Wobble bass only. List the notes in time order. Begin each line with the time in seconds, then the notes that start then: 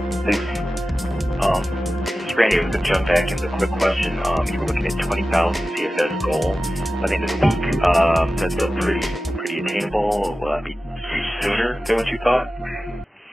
Already playing: C2
0.55 F1
0.99 C2
1.21 F1
1.64 C2
2.51 F1
2.63 G#1
2.73 F1
2.94 F1
3.38 C2
4.03 F1
4.47 C2
4.68 F1
5.12 C2
5.55 F1
6.42 F1
6.86 C2
7.51 F1
7.94 C2
8.16 F1
8.60 C2
9.03 F1
9.25 C2
9.90 F1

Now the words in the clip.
Thanks. Um, this is Randy. I was going to jump back into a quick question. Um, you were looking at 20,000 CFS goal by the end of the week. Um, is that still pretty pretty attainable? Or will that be sooner than what you thought?